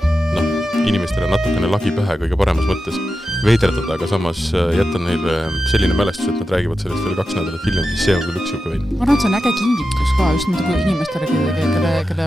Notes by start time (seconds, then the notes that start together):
0.02 D#2 D5
0.37 A#3 D4 D#4 G4
0.73 A#3 D4 D#4 G4
1.10 A#1 D#5
1.45 A#3 D4 D#4 G4
1.80 A#3 D4 D#4 G4
2.19 C2
2.54 G3 C4 D#4 G4 D6
2.75 D#6
2.90 G3 C4 D#4 G4 D#6
3.08 F6
3.25 B1 G6
3.46 F6
3.62 B3 D4 F4 G4
3.84 D6
3.98 B3 D4 F4 G4 B5
4.37 D#2
4.72 A#3 D#4 F4 G4 D#6
4.93 D6
5.08 A#3 D#4 F4 G4 D#6
5.29 F6
5.45 C2 G6
5.81 A#3 C4 D#4 G4
6.18 A#3 C4 D#4 G4
6.55 G#1
6.89 G#3 C4 D#4 G4 D6
7.10 D#6
7.26 G#3 C4 D#4 G4 D#6
7.46 F6
7.63 F1 G6
7.83 A6
7.98 A3 C4 D#4 F4
8.21 F6
8.35 A3 C4 D#4 F4 D#6
8.72 G1
9.08 G3 B3 D4 F4 D6
9.25 D#6
9.43 G3 B3 D4 F4 D#6
9.63 D6
9.79 C2 C6
10.18 G3 C4 D#4 G4
10.53 F2 G3 C4 D#4 G4 F5
10.73 D#2 D#5
10.89 D5
11.08 C5
11.26 A#3 C4 D#4 G4
11.46 D#5
11.61 A#3 C4 D#4 G4 D5
11.82 C5
11.98 D5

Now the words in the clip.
noh, inimestele natukene lagi pähe kõige paremas mõttes, veiderdada, aga samas äh, jätta neile selline mälestus, et nad räägivad sellest veel kaks nädalat hiljem, siis see on küll üks niisugune vein. ma arvan, et see on äge kingitus ka just nimelt kui inimestele, kelle, kelle, kelle